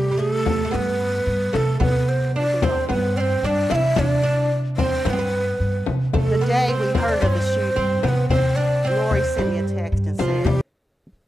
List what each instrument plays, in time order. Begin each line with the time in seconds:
Already playing: upright bass C3, oud G3, ney G4
0.11 oud G3
0.17 oud A3, ney G#4
0.31 ney A4
0.46 frame drum
0.65 oud A3
0.71 upright bass G2, oud B3, ney B4, frame drum
1.26 upright bass G2
1.53 upright bass C3, oud A3, ney A4, frame drum
1.80 upright bass C3, oud B3, ney B4, frame drum
2.08 ney C5
2.36 oud D4, ney D5
2.62 oud C4, ney C5, frame drum
2.89 upright bass G2, oud B3, ney B4, frame drum
3.17 oud C4, ney C5 D5
3.43 upright bass G2, oud D4, ney D5
3.70 upright bass C3, oud E4, ney F5, frame drum
3.75 ney E5
3.96 upright bass C3, oud D4, ney D5, frame drum
4.23 oud D4
4.77 oud C4, ney C5, frame drum
5.05 upright bass G2, oud B3, ney C5, frame drum
5.10 oud C4, ney B4
5.19 oud B3
5.60 upright bass G2
5.86 upright bass C3, frame drum
6.13 upright bass C3, oud A3, frame drum
6.18 ney A4
6.41 oud B3, ney B4
6.68 oud C4, ney C5
6.95 oud C4, ney C5, frame drum
7.09 ney D5
7.22 upright bass G2, oud C4, ney C5, frame drum
7.76 upright bass G2, oud C4
8.03 upright bass C3, oud B3, ney C5, frame drum
8.08 ney B4
8.29 upright bass C3, oud C4, ney C5, frame drum
8.56 oud D4, ney D5
8.84 oud C4, ney C5 D5
9.11 frame drum
9.37 upright bass G2, oud G3, frame drum
9.92 upright bass G2
10.18 upright bass C3, oud F3, ney G4, frame drum
10.22 ney F4
10.45 upright bass C3, oud G3, ney G4, frame drum